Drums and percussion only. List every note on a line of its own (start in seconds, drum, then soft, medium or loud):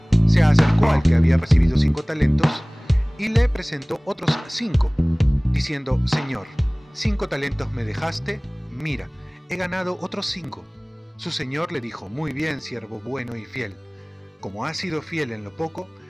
0.13 closed hi-hat medium
0.59 snare loud
0.59 closed hi-hat medium
1.05 closed hi-hat medium
1.51 kick loud
1.51 closed hi-hat medium
1.97 closed hi-hat medium
2.43 snare loud
2.43 closed hi-hat medium
2.89 kick medium
2.89 closed hi-hat medium
3.36 kick loud
3.36 closed hi-hat medium
3.82 closed hi-hat medium
4.28 snare loud
4.28 closed hi-hat medium
4.74 kick loud
4.74 closed hi-hat medium
5.20 kick loud
5.20 closed hi-hat medium
5.67 closed hi-hat medium
6.13 snare loud
6.13 closed hi-hat medium
6.59 kick medium
6.59 closed hi-hat medium
7.05 kick loud
7.05 closed hi-hat medium
7.51 closed hi-hat medium
7.97 snare loud
7.97 closed hi-hat medium
8.44 closed hi-hat medium
8.90 kick loud
8.90 closed hi-hat medium
9.36 closed hi-hat medium
9.82 snare loud
9.82 closed hi-hat medium
10.28 kick medium
10.28 closed hi-hat medium
10.74 kick loud
10.74 closed hi-hat medium
11.21 closed hi-hat medium
11.67 snare loud
11.67 closed hi-hat medium
12.13 kick loud
12.13 closed hi-hat medium